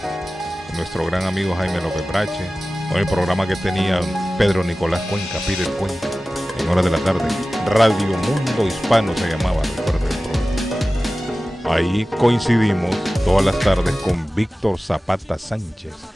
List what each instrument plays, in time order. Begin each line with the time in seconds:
Already playing: ambient pad C#4 G#4 D#5, violin section G#4 G#5
0.03 upright piano D#3 D#4 F#4 A#4 C#5 D#5, ambient pad D#4, fm electric piano F#5, tambourine
0.27 tambourine
0.40 fm electric piano G#5, tambourine
0.50 tambourine
0.58 ambient pad A#5
0.74 ambient pad F5, tambourine
0.87 tambourine
0.96 tambourine
1.21 tambourine
1.33 tambourine
1.44 tambourine
1.67 upright piano D#3 D#4 F#4 G#4 B4 D#5, ambient pad D#3, tambourine
1.75 ambient pad B3
1.80 tambourine
1.91 ambient pad F#3, fm electric piano C#5, tambourine
2.14 tambourine
2.27 fm electric piano D#5, tambourine
2.37 tambourine
2.61 ambient pad C#5, tambourine
2.74 tambourine
2.84 tambourine
3.08 fm electric piano C#5, tambourine
3.22 tambourine
3.32 tambourine
3.55 tambourine
3.68 fm electric piano F#5, tambourine
3.78 upright piano F#3 C#4 F4 F#4 A#4 C#5, fm electric piano F#5, tambourine
4.02 tambourine
4.15 fm electric piano G#5, tambourine
4.25 tambourine
4.48 tambourine
4.62 ambient pad G#5, tambourine
4.72 tambourine, reverse cymbal
4.95 fm electric piano D#5, tambourine
5.08 fm electric piano D#5, tambourine
5.18 tambourine
5.42 tambourine
5.56 tambourine
5.65 analog synth bass C#2, upright piano C#3 C#4 F4 G#4 B4 C#5, ambient pad C#4, violin section G#4 A#5, fm electric piano C#5, snare, closed hi-hat, riser
5.79 closed hi-hat
5.89 analog synth bass C#3, ambient pad G#4, open hi-hat
6.02 upright piano C#3 C#4 F4 G#4 B4 C#5, fm electric piano D#5, snare, closed hi-hat
6.12 analog synth bass C#2, closed hi-hat
6.26 upright piano C#3 C#4 F4 G#4 B4 C#5, closed hi-hat
6.36 analog synth bass C#3, open hi-hat
6.49 ambient pad D#5, cross-stick, closed hi-hat
6.59 analog synth bass C#2, upright piano C#3 C#4 F4 G#4 B4 C#5, snare, closed hi-hat
6.73 closed hi-hat
6.83 analog synth bass C#3, fm electric piano C#5, open hi-hat
6.96 upright piano C#3 C#4 F4 G#4 B4 C#5, cross-stick, snare, closed hi-hat
7.06 analog synth bass C#2, closed hi-hat
7.20 upright piano C#3 C#4 F4 G#4 B4 C#5, fm electric piano F5, closed hi-hat
7.29 analog synth bass C#3, snare, open hi-hat
7.43 closed hi-hat
7.53 analog synth bass D#2, upright piano D#3 C#4 D#4 F#4 A#4 C#5, ambient pad D#4, fm electric piano F#5, snare, closed hi-hat
7.66 closed hi-hat
7.76 analog synth bass D#1, open hi-hat
7.90 upright piano D#3 C#4 D#4 F#4 A#4 C#5, fm electric piano G#5, open hi-hat
7.97 analog synth bass D#2, ambient pad F5, closed hi-hat
8.13 upright piano D#3 C#4 D#4 F#4 A#4 C#5, closed hi-hat
8.23 analog synth bass D#1, ambient pad A#4, snare, open hi-hat
8.37 cross-stick, closed hi-hat
8.47 analog synth bass D#2, upright piano D#3 C#4 D#4 F#4 A#4 C#5, snare, closed hi-hat
8.60 closed hi-hat
8.70 analog synth bass D#1, open hi-hat
8.84 upright piano D#3 C#4 D#4 F#4 A#4 C#5, snare, closed hi-hat
8.94 analog synth bass D#2, closed hi-hat
9.07 upright piano D#3 B3 D#4 F#4 G#4 B4, closed hi-hat
9.17 analog synth bass D#1, ambient pad B3, snare, open hi-hat
9.30 closed hi-hat
9.40 analog synth bass D#2, upright piano D#3 B3 D#4 F#4 G#4 B4, fm electric piano C#5, kick, snare, closed hi-hat
9.45 ambient pad F#4
9.54 closed hi-hat
9.62 analog synth bass D#1, ambient pad C#5, snare, open hi-hat
9.77 upright piano D#3 B3 D#4 F#4 G#4 B4, fm electric piano D#5, closed hi-hat
9.87 analog synth bass D#2, kick, snare, closed hi-hat
10.01 upright piano D#3 B3 D#4 F#4 G#4 B4, closed hi-hat
10.11 analog synth bass D#1, snare, open hi-hat
10.24 closed hi-hat
10.34 analog synth bass D#2, upright piano D#3 B3 D#4 F#4 G#4 B4, fm electric piano C#5, kick, snare, closed hi-hat
10.48 closed hi-hat
10.57 snare, open hi-hat
10.71 upright piano D#3 B3 D#4 F#4 G#4 B4, fm electric piano D#5, closed hi-hat
10.81 analog synth bass D#2, kick, snare, closed hi-hat
10.95 upright piano D#3 B3 D#4 F#4 G#4 B4, closed hi-hat
11.04 analog synth bass D#1, snare, open hi-hat
11.18 closed hi-hat
11.28 upright piano D#3 A#3 D#4 F#4 G#4 A#4
11.65 upright piano D#3 A#3 D#4 F#4 G#4 A#4
11.75 upright piano D#3 A#3 D#4 F#4 G#4 A#4
12.12 upright piano D#3 A#3 D#4 F#4 G#4 A#4
12.22 upright piano D#3 A#3 D#4 F#4 G#4 A#4
12.45 upright piano D#3 A#3 D#4 F#4 G#4 A#4
12.69 upright piano D#3 A#3 D#4 F#4 G#4 A#4
12.92 upright piano D#3 A#3 D#4 F#4 G#4 A#4, snare
13.06 snare
13.15 analog synth bass C#2, upright piano C#3 C#4 F4 G#4 B4 C#5, ambient pad C#4, fm electric piano C#5, violin section D#5 D#6, kick, closed hi-hat, crash, tambourine, impact
13.29 closed hi-hat
13.39 analog synth bass C#3, open hi-hat, tambourine
13.52 upright piano C#3 C#4 F4 G#4 B4 C#5, fm electric piano D#5, closed hi-hat, tambourine
13.62 analog synth bass C#2, kick, clap, closed hi-hat, tambourine
13.76 upright piano C#3 C#4 F4 G#4 B4 C#5, closed hi-hat
13.86 analog synth bass C#3, cross-stick, open hi-hat, tambourine
13.99 closed hi-hat, tambourine
14.09 analog synth bass C#2, upright piano C#3 C#4 F4 G#4 B4 C#5, kick, closed hi-hat, tambourine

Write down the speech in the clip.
nuestro gran amigo Jaime López Brache. Con el programa que tenía Pedro Nicolás Cuenca, Peter Cuenca, en horas de la tarde. Radio Mundo Hispano se llamaba, recuerdo el programa. Ahí coincidimos todas las tardes con Víctor Zapata Sánchez,